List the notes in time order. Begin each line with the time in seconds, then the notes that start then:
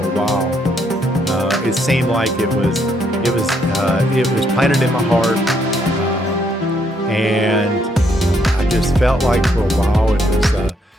Already playing: F2 F3
0.03 G3 C4 C5, riser, shaker
0.16 G3, shaker
0.28 C3 C4 C5, open hi-hat
0.41 C3, shaker
0.53 C3, shaker
0.65 A#3 C4 A#4, low conga, shaker
0.77 G3, open hi-hat
0.90 G3, shaker
1.02 C3 A#3 A#4, shaker
1.15 C3, low conga, shaker
1.27 C3 C4 C5, open hi-hat
1.40 C4, shaker
1.52 G3 C4 C5, clap, shaker
1.65 G3, shaker
1.77 C3, open hi-hat
1.89 C3, low conga, shaker
2.01 C3 C4 C5, shaker
2.14 C4, shaker
2.26 G3 C4 C5, open hi-hat
2.39 G3, shaker
2.51 C3, shaker
2.64 C3 A#3 A#4, low conga, shaker
2.76 C3, open hi-hat
2.88 C4, shaker
3.00 G3 A#3 A#4, shaker
3.13 G3, shaker
3.25 C3 C4 C5, open hi-hat
3.38 C3, shaker
3.50 C3 C4 C5, clap, shaker
3.63 C4, low conga, shaker
3.75 G3, open hi-hat
3.87 G3, low conga, shaker
4.00 C3 G3 G4, shaker
4.12 C3, shaker
4.24 C3 G3 G4, open hi-hat
4.37 C4, shaker
4.49 G3, shaker
4.62 E3 G3 E4, low conga, shaker
4.74 C3, open hi-hat
4.87 C3, shaker
4.99 C3 F3 F4, shaker
5.11 C4, low conga, shaker
5.24 G3 G4, open hi-hat
5.36 G3, shaker
5.48 C3 G3 G4, clap, shaker
5.61 C3, shaker
5.73 C3, open hi-hat
5.86 C4, low conga, shaker
5.98 G3 G4
6.23 G3 G4
6.60 E3 E4
6.97 G3 G4, swell
7.22 G#3 G#4
7.47 A#3 A#4
7.96 F3 G3 G4, kick, crash, sub drop, shaker
8.09 F1 F3, shaker
8.21 F2 F3 G3 G4, open hi-hat
8.34 F1 F4, shaker
8.46 C4, kick, clap, shaker
8.59 F1 F3 C4 F4, shaker
8.71 F1 F3, open hi-hat, low conga
8.83 F1 F3, shaker
8.96 F3 F4, kick, shaker
9.08 F1 F4, shaker
9.20 F1 G3 C4 G4, open hi-hat
9.33 F1 C4, shaker
9.45 F3, kick, clap, shaker
9.58 F2 F3, shaker
9.70 C2 F3, open hi-hat, low conga
9.83 C2 F4, shaker
9.95 G#3 C4 G#4, kick, shaker
10.07 G1 C4, shaker
10.19 G1 F3 G#3 G#4, open hi-hat
10.32 G1 F3, shaker
10.44 kick, clap, shaker
10.57 A#1 G3 F4 G4, shaker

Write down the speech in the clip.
a while. Uh, it seemed like it was, it was, uh, it was planted in my heart, um, and I just felt like for a while it was uh,